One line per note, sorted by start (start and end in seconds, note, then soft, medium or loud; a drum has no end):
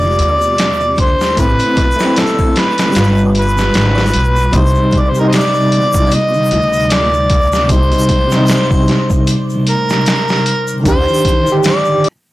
0.00 0.20 F1 medium
0.00 1.39 G#3 medium
0.00 1.39 F4 medium
0.00 1.39 G4 medium
0.00 0.95 D5 loud
0.00 shaker soft
0.19 1.34 D#2 medium
0.19 closed hi-hat medium
0.41 shaker medium
0.58 snare loud
0.58 closed hi-hat medium
0.58 shaker medium
0.80 shaker soft
0.98 1.36 C5 loud
0.98 kick medium
0.98 closed hi-hat medium
1.21 snare soft
1.21 shaker medium
1.37 1.57 A1 medium
1.37 1.94 A3 medium
1.37 1.95 E4 medium
1.37 2.21 B4 loud
1.37 kick loud
1.37 closed hi-hat medium
1.37 shaker medium
1.41 1.96 C4 medium
1.59 closed hi-hat soft
1.59 shaker soft
1.77 kick medium
1.77 closed hi-hat medium
1.96 2.92 A3 medium
1.96 triangle medium
1.96 shaker medium
2.00 2.94 E4 medium
2.00 snare soft
2.04 2.96 C4 loud
2.16 2.60 A4 medium
2.16 snare loud
2.16 closed hi-hat medium
2.16 shaker medium
2.39 kick medium
2.39 triangle medium
2.39 shaker soft
2.56 3.22 B4 medium
2.56 snare loud
2.56 closed hi-hat medium
2.78 snare medium
2.78 closed hi-hat medium
2.78 shaker medium
2.92 3.74 G1 loud
2.92 4.12 G3 medium
2.92 closed hi-hat medium
2.92 shaker medium
2.96 4.15 F4 medium
2.96 snare loud
3.01 4.17 B4 medium
3.18 shaker soft
3.35 closed hi-hat medium
3.39 4.58 B4 loud
3.58 snare soft
3.58 shaker medium
3.74 4.10 G#1 medium
3.74 snare loud
3.74 closed hi-hat medium
3.74 shaker medium
3.97 snare medium
3.97 shaker soft
4.14 4.50 B1 medium
4.14 closed hi-hat medium
4.36 shaker medium
4.52 4.73 C2 loud
4.52 5.09 C3 medium
4.52 5.11 G3 medium
4.52 kick loud
4.52 closed hi-hat medium
4.52 shaker medium
4.57 5.12 D#4 medium
4.57 5.00 C5 loud
4.75 shaker soft
4.92 kick loud
4.92 closed hi-hat medium
4.99 5.11 D5 medium
5.09 7.64 C3 medium
5.09 5.21 C5 medium
5.15 7.66 G3 medium
5.15 shaker medium
5.19 7.68 D#4 medium
5.19 5.29 A#4 medium
5.27 5.30 C5 medium
5.27 5.38 D#5 medium
5.33 6.16 D5 loud
5.33 snare loud
5.33 closed hi-hat medium
5.33 triangle medium
5.33 shaker medium
5.54 shaker soft
5.72 closed hi-hat medium
5.94 kick medium
5.94 shaker medium
6.11 6.94 D#5 loud
6.11 closed hi-hat medium
6.11 shaker medium
6.34 shaker soft
6.51 7.66 D2 medium
6.51 closed hi-hat medium
6.73 shaker medium
6.90 7.66 D5 loud
6.90 snare loud
6.90 closed hi-hat medium
6.90 shaker medium
7.13 shaker soft
7.30 kick loud
7.30 closed hi-hat medium
7.52 snare soft
7.52 shaker medium
7.66 7.89 C2 medium
7.66 8.25 C3 medium
7.66 7.73 D5 medium
7.66 kick loud
7.66 closed hi-hat medium
7.70 8.26 G3 medium
7.70 8.27 D#4 medium
7.70 9.28 C5 loud
7.70 shaker medium
7.92 closed hi-hat soft
7.92 shaker soft
8.09 kick medium
8.09 closed hi-hat medium
8.27 10.79 C3 loud
8.31 10.81 G3 medium
8.31 snare soft
8.31 shaker medium
8.36 10.83 D#4 loud
8.48 snare loud
8.48 closed hi-hat medium
8.48 triangle medium
8.48 shaker medium
8.71 kick medium
8.71 triangle medium
8.71 shaker soft
8.88 snare medium
8.88 closed hi-hat medium
9.10 kick medium
9.10 shaker medium
9.27 closed hi-hat medium
9.27 shaker medium
9.50 shaker soft
9.67 10.82 A#4 loud
9.67 closed hi-hat medium
9.89 snare soft
9.89 shaker medium
10.06 snare loud
10.06 closed hi-hat medium
10.06 shaker medium
10.28 snare medium
10.28 shaker soft
10.46 closed hi-hat medium
10.67 shaker medium
10.84 11.05 D#2 medium
10.84 11.41 D#3 medium
10.84 11.42 D4 medium
10.84 kick loud
10.84 closed hi-hat medium
10.84 shaker medium
10.88 11.43 G4 medium
10.88 11.61 C5 loud
11.08 shaker soft
11.25 kick medium
11.25 closed hi-hat medium
11.43 12.09 D#3 medium
11.43 shaker medium
11.48 12.09 D3 medium
11.52 12.09 G4 medium
11.63 snare loud
11.63 closed hi-hat medium
11.63 triangle medium
11.63 shaker medium
11.67 12.09 D5 medium
11.85 shaker soft
12.04 closed hi-hat medium